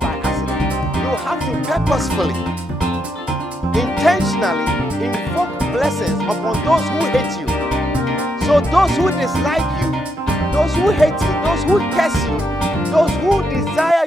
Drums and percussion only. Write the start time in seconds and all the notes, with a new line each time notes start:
0.01 high conga, low conga, low agogo, maracas
0.24 low agogo, maracas
0.48 maracas
0.60 high conga, low agogo, maracas
0.70 maracas
0.83 high conga
0.94 low conga, low agogo, maracas
1.18 maracas
1.41 high conga, low agogo, maracas
1.53 maracas
1.64 maracas
1.86 high conga, low conga, low agogo, maracas
2.10 low agogo, maracas
2.23 maracas
2.34 maracas
2.46 low agogo, maracas
2.57 maracas
2.69 high conga
2.81 low conga, low agogo, maracas
2.93 maracas
3.04 maracas
3.27 high conga, low agogo, maracas
3.40 maracas
3.51 maracas
3.74 high conga, low conga, low agogo, maracas
3.86 maracas
3.97 low agogo, maracas
4.20 high conga, maracas
4.33 low agogo
4.43 maracas
4.67 high conga, low agogo, maracas
4.90 maracas
5.13 low agogo, maracas
5.27 high conga
5.37 maracas
5.60 low conga, low agogo, maracas
5.72 maracas
5.84 low agogo, maracas
6.07 high conga, maracas
6.20 low agogo
6.31 maracas
6.54 high conga, low conga, low agogo, maracas
6.78 maracas
7.01 low agogo, maracas
7.14 high conga
7.24 maracas
7.48 low conga, low agogo, maracas
7.61 maracas
7.71 low agogo, maracas
7.95 high conga, maracas
8.07 low agogo
8.18 maracas
8.41 high conga, low conga, low agogo, maracas
8.64 maracas
8.88 low agogo, maracas
9.01 high conga
9.11 maracas
9.34 low conga, low agogo, maracas
9.47 maracas
9.59 low agogo, maracas
9.82 low conga, maracas
9.93 low agogo
10.06 maracas
10.27 high conga, low conga, low agogo, maracas
10.53 maracas
10.74 low agogo, maracas
10.87 high conga
10.98 high conga, low conga, maracas
11.21 low conga, low agogo, maracas
11.45 low agogo, maracas
11.68 high conga, maracas
11.80 low agogo
11.91 maracas
12.14 high conga, low conga, low agogo, maracas
12.39 maracas
12.61 low agogo, maracas
12.73 high conga
12.85 maracas
13.08 low conga, low agogo, maracas
13.31 low agogo, maracas
13.55 high conga
13.67 low agogo
13.78 maracas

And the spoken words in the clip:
by accident. You have to purposefully, intentionally invoke blessings upon those who hate you. So, those who dislike you, those who hate you, those who curse you, those who desire